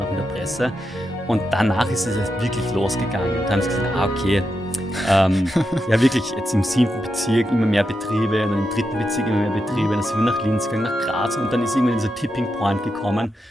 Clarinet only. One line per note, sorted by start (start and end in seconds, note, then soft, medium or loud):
0.00 0.15 D#5 medium
0.13 0.72 C#5 medium
0.93 1.04 A#4 medium
1.18 1.24 C#5 medium
1.30 1.67 D#5 medium
1.67 1.88 C#5 medium
1.87 2.05 A#4 medium
2.05 2.44 B4 medium
2.43 3.00 F#4 medium
3.18 3.42 A#4 medium
3.45 3.56 C#5 medium
3.56 3.96 B4 medium
3.95 4.34 G#4 medium
4.35 5.11 F#4 medium
5.52 5.93 F#4 soft
5.92 6.68 D#4 soft
6.67 7.07 C#4 soft
7.05 7.26 F#4 medium
7.24 7.43 F4 medium
7.44 7.62 D#4 soft
7.61 7.81 C#4 soft
7.80 8.18 D#4 medium
8.17 8.37 F4 medium
8.36 8.54 D#4 medium
8.55 9.28 D#4 medium
9.29 9.69 F4 medium
9.67 10.04 D#4 medium
10.04 12.25 F4 medium
12.29 12.50 F#4 medium
12.48 12.68 F4 soft
12.67 13.08 D#4 soft
13.06 13.24 F4 soft